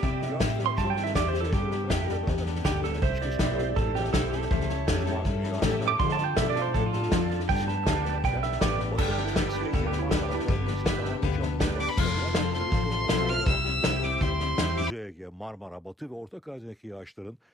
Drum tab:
CC |----------------|----------------|----------------|----------------|
HH |----p-------p---|----p-------p---|----p-------p---|----p-------p---|
SD |o-o-o-o-o-ooo-oo|o-o-o-o-ooooo-oo|o-o-o-o-o-ooo-oo|ooo-o-o-o-ooo-o-|
BD |o---o---o---o---|o---o---o---o---|o---o---o---o---|o---o---o---o---|

CC |----------------|----------------|x---------------|----------------|
HH |----p-------p---|----p-------p---|----p-------p---|----p-------p---|
SD |ooo-o-o-o-ooo-oo|ooo-o-o-o-ooo-o-|o-ooo-o-o-o-o-oo|o-o-o-o-o-o-o-o-|
BD |o---o---o---o---|o---o---o---o---|o---o---o---o---|o---o---o---o---|

CC |x---------------|----------------|
HH |----p-------p---|----p-------p---|
SD |o-ooo-o-o-o-o-o-|o-o-o-o-o-o-o-o-|
BD |o-------o-------|o-------o-------|